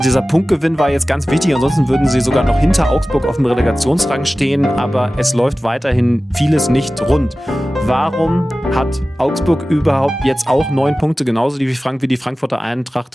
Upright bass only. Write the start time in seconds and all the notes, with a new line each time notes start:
0.10 G2
0.49 F2
0.75 muted upright bass stroke
0.88 E2
1.27 C#2
1.65 B1
2.04 G#1
2.43 F#1
2.82 A#1
2.95 F#1
3.07 F1
3.20 C#2
3.46 muted upright bass stroke
3.58 D#2
3.98 F2
4.36 G2
4.75 G#2
5.13 C3
5.52 A#2
5.91 G2
6.30 F2
6.69 A#1
7.08 D2
7.33 muted upright bass stroke
7.47 C2
7.85 G1
8.24 B1
8.62 C2
9.02 D#2
9.41 F2
9.80 G2
10.19 A#2
10.58 G#2
10.97 G2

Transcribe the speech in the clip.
Dieser Punktgewinn war jetzt ganz wichtig. Ansonsten würden sie sogar noch hinter Augsburg auf dem Relegationsrang stehen. Aber es läuft weiterhin vieles nicht rund. Warum hat Augsburg überhaupt jetzt auch neun Punkte, genauso wie, Frank, wie die Frankfurter Eintracht?